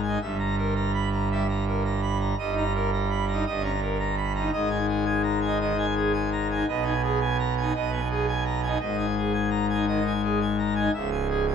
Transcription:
Already playing: G#1 G#2
0.03 G#5
0.08 D#4
0.21 G1 G2 E5
0.39 A#5
0.58 A#4
0.75 A#5
0.94 B5
1.13 A#5
1.32 G3 E5
1.49 A#5
1.67 A#4
1.85 A#5
2.02 B5
2.21 A#5
2.38 G1 G2 D#5
2.52 D#4
2.57 A#5
2.75 A#4
2.92 A#5
3.10 B5
3.28 A#5
3.33 D#4
3.46 G1 G2 D#5
3.60 C#4
3.64 A#5
3.82 A#4
4.00 A#5
4.17 B5
4.35 A#5
4.39 D#4
4.52 G#1 G#2 D#5
4.66 D#4
4.70 G#5
4.88 G#4
5.05 G#5
5.24 A#5
5.41 G#5
5.47 D#4
5.61 D#3 D#5
5.74 D#4
5.78 G#5
5.96 G#4
6.14 G#5
6.32 A#5
6.51 G#5
6.55 D#4
6.68 B1 B2 D#5
6.81 D#4
6.86 G#5
7.03 G#4
7.21 G#5
7.39 A#5
7.57 G#5
7.61 D#4
7.75 B1 B2 D#5
7.89 B3
7.93 G#5
8.11 G#4
8.28 G#5
8.45 A#5
8.63 D#4 G#5
8.80 G#1 G#2 D#5
8.94 D#4
8.99 G#5
9.17 G#4
9.33 G#5
9.51 A#5
9.69 D#4 G#5
9.87 D#3 D#5
10.01 D#4
10.07 G#5
10.24 G#4
10.41 G#5
10.59 A#5
10.75 G#5
10.80 D#4
10.94 C#1 C#2 E5
11.11 G#5
11.30 G#4
11.47 G#5

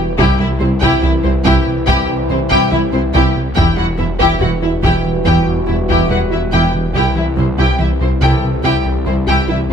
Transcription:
Already playing: E1 B2 E3 G3 F#4
0.18 C2 C3 E3 G3 E4 G4 G5, taiko
0.39 C2 E3 E4 E5
0.60 C2 C3 G3 C4 E4 C5
0.81 C2 C3 E4 G4 G5, taiko
1.03 C2 E3 E4 E5
1.24 C2 C4 E4 C5
1.45 C2 C3 E4 G4 G5, taiko
1.67 C3
1.87 C2 C3 E4 G4 G5, taiko
2.09 C2
2.29 C2 E3 C4 E4 C5
2.50 C2 C3 E4 G4 G5, taiko
2.71 C2 E3 E4 E5
2.92 C2 C4 E4 C5
3.14 C2 C3 E4 G4 G5
3.36 C3
3.55 E1 E2 B2 E3 G3 E4 F#4 G4 G5, taiko
3.77 E2 G3 E4 F#4 F#5
3.98 E1 E2 E3 B3 E4 E5
4.19 E2 E3 E4 G4 G5, taiko
4.40 E1 E2 G3 E4 F#4 F#5
4.61 E2 E4 E5
4.82 E1 E2 E3 E4 G4 G5, taiko
5.06 E3
5.25 E1 E2 E3 E4 G4 G5, taiko
5.48 E2
5.67 E1 E2 G3 E4 E5
5.89 E2 E3 E4 G4 G5, taiko
6.10 E1 E2 G3 E4 F#4 B4 F#5
6.31 E2 E4 E5
6.52 E1 E2 E3 E4 G4 G5
6.75 E3
6.94 C2 C3 E3 G3 E4 G4 G5
7.16 C2 E3 E4 E5
7.37 C2 C3 G3 C4 E4 C5
7.57 C2 C3 E4 G4 G5
7.79 C2 E3 E4 E5
8.00 C2 C4 E4 C5
8.21 C2 C3 E4 G4 A4 G5
8.43 C3
8.64 C2 C3 E4 G4 G5
8.86 C2
9.06 C2 E3 C4 E4 C5
9.27 C2 C3 E4 G4 G5
9.48 C2 E3 E4 E5
9.69 C4

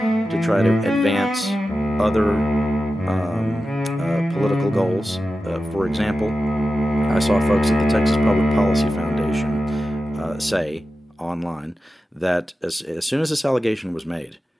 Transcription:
0.00 A3
0.28 E3
0.55 A2
0.86 C#4
1.14 B3
1.44 G3
1.72 D2
2.98 F#2
3.31 A2
3.66 C#3
3.99 E3
4.34 C#3
4.70 A2
5.07 F#2
5.44 E2
5.81 D2

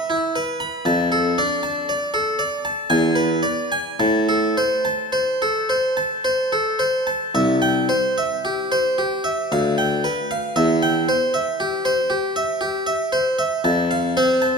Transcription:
Already playing: E5
0.10 E4
0.36 B4
0.60 B5
0.85 F2 A5
1.12 A4
1.38 D4 D5
1.63 A5
1.89 D5
2.14 A4
2.39 D5
2.65 A5
2.90 E2 G#5
3.16 B4
3.43 D5
3.72 G#5
4.00 A2 A5
4.29 A4
4.57 C5
4.85 A5
5.12 C5
5.42 A4
5.69 C5
5.97 A5
6.24 C5
6.52 A4
6.79 C5
7.07 A5
7.35 C2 E5
7.62 G5
7.89 C5
8.18 E5
8.45 G4
8.72 C5
8.98 G4
9.24 E5
9.52 D2 F5
9.78 G5
10.04 B4
10.31 F5
10.56 E2 E5
10.83 G5
11.09 C5
11.34 E5
11.60 G4
11.85 C5
12.10 G4
12.36 E5
12.61 G4
12.87 E5
13.12 C5
13.39 E5
13.64 F2 A5
13.91 F5
14.17 C4 C5
14.42 A5

